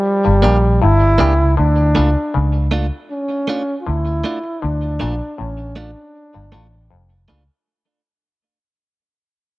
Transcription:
Already playing: G3
0.25 G1 G2
0.42 A#1 A#2 A#3 D4 G4
0.82 G1 G2 E4
1.18 C#2 C#3 A#3 D4 G4
1.57 D2 D3 D4
1.95 C#2 C#3 A3 D4 F4
2.34 C#2 C#3
2.71 A3 D4 F4
3.11 C#4
3.48 A3 D4 F4
3.81 F4
3.87 D2 D3 E4
4.24 A3 D4 F4
4.44 muted clean electric guitar stroke
4.62 D2 D3 D4
5.00 A#1 A#2 A3 D4 F4
5.38 A1 A2 C#4
5.76 A3 D4 F4
6.34 G1 G2
6.52 A1 A2 A3 D4 F4
6.90 F1 F2
7.28 C#2 C#3 A3 D4 F4

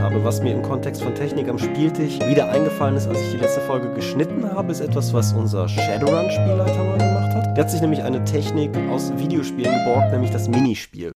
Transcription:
Already playing: G#2 D#3 C#4 G#4 C#5
0.11 G#4
0.41 D#3 C#4
1.01 D#3 G#4
1.31 C#4
1.60 C#3 F3 G#3 C#4 F4
2.20 F3 D#5
2.50 G#3 C#5
2.80 G#2
3.10 F4 C5
3.39 C#3 C#5
3.99 F3
4.29 G#3
4.58 C3
4.88 A#2
5.17 G#2
5.76 D#3 F5
6.06 G#3 D#5
6.35 G#2
6.54 C#5
6.66 G#4 C#5
6.95 G#2
7.00 F5
7.56 D#3
7.86 G#3
8.15 G#2
8.46 G#4
8.74 C#3 F3 G#3 C#4 F4
9.34 F3
9.64 G#3 F5
9.93 G#2
10.07 D#5
10.23 F4
10.52 C#3 G#5

